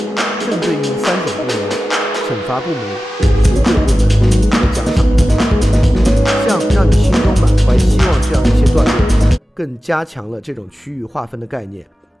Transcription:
Already playing: detuned saw bass G#1, tonewheel organ G#3, analog synth pad G#3 D#4 F#4 B4, riser
0.18 snare, clap, closed hi-hat
0.40 detuned saw bass G#1, tonewheel organ G#3, closed hi-hat
0.51 tonewheel organ D#4, closed hi-hat
0.62 tonewheel organ G#3, snare, closed hi-hat
0.83 closed hi-hat
1.05 snare, clap, closed hi-hat
1.27 tonewheel organ G#3, closed hi-hat
1.38 tonewheel organ D#4
1.49 detuned saw bass G#1, tonewheel organ G#3, snare, closed hi-hat
1.71 snare, closed hi-hat
1.92 tonewheel organ G#3, snare, clap, closed hi-hat
2.14 detuned saw bass G#1, snare, closed hi-hat
3.22 detuned saw bass G#1, analog synth pad G#3 D#4 F#4 B4, tonewheel organ G#3, kick, closed hi-hat, shaker
3.44 kick, closed hi-hat, shaker
3.56 tonewheel organ C#4, shaker
3.66 tonewheel organ B3, snare, clap, closed hi-hat, shaker
3.77 tonewheel organ D#4, kick
3.88 detuned saw bass G#1, closed hi-hat, shaker
3.99 closed hi-hat, shaker
4.10 closed hi-hat, shaker
4.21 tonewheel organ F#3, snare
4.31 closed hi-hat, shaker
4.43 tonewheel organ G#3, shaker
4.53 snare, clap, closed hi-hat, shaker
4.63 kick
4.75 closed hi-hat, shaker
4.86 tonewheel organ D#4, snare, shaker
4.96 detuned saw bass G#1, tonewheel organ B3, kick, closed hi-hat, shaker
5.18 kick, closed hi-hat, shaker
5.29 tonewheel organ D#4, snare, shaker
5.40 snare, clap, closed hi-hat, shaker
5.51 tonewheel organ G#3, kick
5.61 detuned saw bass G#1, snare, closed hi-hat, shaker
5.73 tonewheel organ D#4, snare, shaker
5.83 tonewheel organ B3, kick, closed hi-hat, shaker
5.95 tonewheel organ F#3, snare
6.05 tonewheel organ C#4, snare, closed hi-hat, shaker
6.16 shaker
6.27 clap, closed hi-hat, shaker
6.49 tonewheel organ G#3, closed hi-hat, shaker
6.60 tonewheel organ D#4, closed hi-hat, shaker
6.70 detuned saw bass G#1, tonewheel organ G#3, kick, closed hi-hat, shaker
6.92 kick, closed hi-hat, shaker
7.04 tonewheel organ C#4, shaker
7.14 tonewheel organ B3, snare, clap, closed hi-hat, shaker
7.25 tonewheel organ D#4, kick
7.36 detuned saw bass G#1, closed hi-hat, shaker
7.47 closed hi-hat, shaker
7.58 closed hi-hat, shaker
7.68 tonewheel organ F#3, snare
7.78 kick, closed hi-hat, shaker
7.90 tonewheel organ G#3, shaker
8.01 kick, clap, closed hi-hat, shaker
8.12 kick, closed hi-hat
8.22 shaker
8.34 tonewheel organ D#4, kick, closed hi-hat, shaker
8.44 detuned saw bass G#1, tonewheel organ B3, snare, closed hi-hat, shaker
8.66 kick, closed hi-hat, shaker
8.76 tonewheel organ D#4, snare, shaker
8.87 snare, clap, closed hi-hat, shaker
8.99 tonewheel organ G#3, kick
9.09 detuned saw bass G#1, snare, closed hi-hat, shaker
9.21 tonewheel organ D#4, snare, shaker
9.31 detuned saw bass D#1, tonewheel organ B3, kick, closed hi-hat, shaker

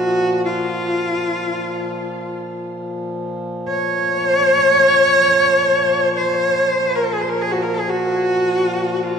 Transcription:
Already playing: harmonium A#2 F3, cello F#4
0.45 cello F4
3.68 cello C#5
6.17 cello C5
6.96 cello A#4
7.13 cello G#4
7.22 cello C5
7.29 cello A#4
7.41 cello G#4
7.51 cello F#4
7.63 cello A#4
7.75 cello G#4
7.90 cello F#4
8.95 cello F#4
9.03 cello F4

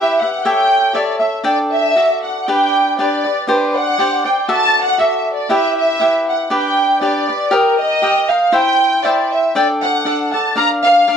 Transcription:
Already playing: cavaquinho E4 G4 B4 E5, violin section E5
0.20 cavaquinho G4 B4 E5, violin section F#5
0.44 cavaquinho G4 A4 C#5 E5, violin section G5
0.93 cavaquinho G4 A4 C#5 E5, violin section D5
1.20 cavaquinho A4 C#5 E5, violin section E5
1.44 cavaquinho D4 A4 D5 G5, violin section D5
1.72 violin section E5
1.96 cavaquinho F#4 A4 D5 E5
2.24 violin section F#5
2.47 cavaquinho D4 G4 B4 D5, violin section G5
2.99 cavaquinho D4 G4 B4 D5, violin section D5
3.24 cavaquinho G4 B4 D5
3.47 cavaquinho D4 G4 C5 D5, violin section B4
3.76 violin section F#5
3.98 cavaquinho D4 G4 C5 D5
4.24 cavaquinho G4 C5 D5, violin section G5
4.48 cavaquinho F#4 A4 D5 E5, violin section A5
4.85 violin section F#5
4.98 cavaquinho F#4 A4 D5 E5, violin section E5
5.34 violin section D5
5.49 cavaquinho E4 G4 B4 E5, violin section E5
5.79 violin section E5
6.00 cavaquinho E4 G4 B4 E5
6.30 violin section F#5
6.50 cavaquinho D4 G4 B4 D5, violin section G5
7.01 cavaquinho D4 G4 B4 D5, violin section D5
7.28 cavaquinho G4 B4 D5
7.51 cavaquinho G4 A#4 D#5 G5, violin section A#4
7.80 violin section D#5
8.02 cavaquinho G4 A#4 D#5 G5
8.29 cavaquinho A#4 D#5 G5, violin section F5
8.52 cavaquinho E4 C5 E5 G5, violin section G5
9.04 cavaquinho E4 C5 E5 G5, violin section D5
9.32 violin section E5
9.55 cavaquinho D4 A4 D5 G5, violin section D5
9.84 violin section F#5
10.05 cavaquinho D4 A4 D5 F#5
10.32 cavaquinho A4 D5 F#5, violin section A5
10.56 cavaquinho D4 A#4 D5 F5, violin section A#5
10.85 violin section F5
11.08 cavaquinho D4 A#4 D5 F5

